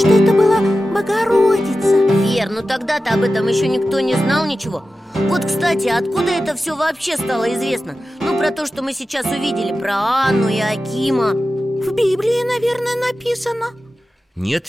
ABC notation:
X:1
M:4/4
L:1/8
Q:1/4=117
K:C
V:1 name="Steel-string acoustic guitar"
[E,G,B,DG] [B,DG] [G,B,DG]3 [B,DG] [G,B,DG] [B,DG] | [C,E,G,CDG] [C,E,G,] [C,E,G,] z [C,E,G,CDG]2 [C,E,G,] [C,E,G,] | [C,E,G,CDG] [C,E,G,] [C,E,G,] z [C,E,G,CDG]2 [C,E,G,] [C,E,G,] | [F,A,CFG] [F,A,] [F,A,] z [F,A,CFG]2 [F,A,] [F,A,] |
[F,A,CFG] [F,A,] [F,A,] z [F,A,CFG]2 [F,A,] [F,A,] | [C,E,G,CDG]8- | [C,E,G,CDG]8 |]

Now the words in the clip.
что это была Богородица. Вер, ну тогда-то об этом еще никто не знал ничего. Вот, кстати, откуда это все вообще стало известно? Ну, про то, что мы сейчас увидели, про Анну и Акима В Библии, наверное, написано. Нет,